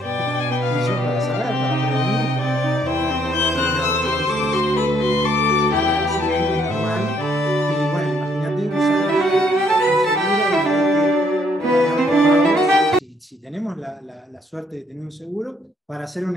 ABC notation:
X:1
M:3/4
L:1/16
Q:1/4=126
K:Cm
V:1 name="Violin"
g3 a g f2 e d3 f | g8- g2 z2 | [K:G] g4 g'2 f'2 e'2 c'2 | d'2 c'2 b2 c'2 d'4 |
g3 b a g2 f e3 g | b4 a4 z4 | d3 e f3 g a b2 a | g3 e d6 z2 |
B3 c d3 e _g =g2 _g |]
V:2 name="Violin"
d4 =B4 G4- | G4 e4 d4 | [K:G] c12- | c4 B4 A4 |
G4 B4 c4 | d8- d2 z2 | d3 e f3 g a b2 a | g3 e d6 z2 |
B3 c d3 e _g =g2 _g |]
V:3 name="Viola"
=B,2 D2 B,2 D2 B,2 D2 | C2 E2 C2 E2 C2 E2 | [K:G] E2 C2 E2 C2 A2 G2 | A2 F2 A2 F2 A2 F2 |
E2 G2 E2 G2 A2 G2 | A2 F2 A2 F2 A2 F2 | G,8 F,4 | G,8 F,4 |
E,8 _E,4 |]
V:4 name="Cello"
=B,,12 | C,12 | [K:G] E,,12 | D,,12 |
E,,8 A,,4 | D,8- D,2 z2 | D3 E F3 G A B2 A | G3 E D6 z2 |
B,3 C D3 E _G =G2 _G |]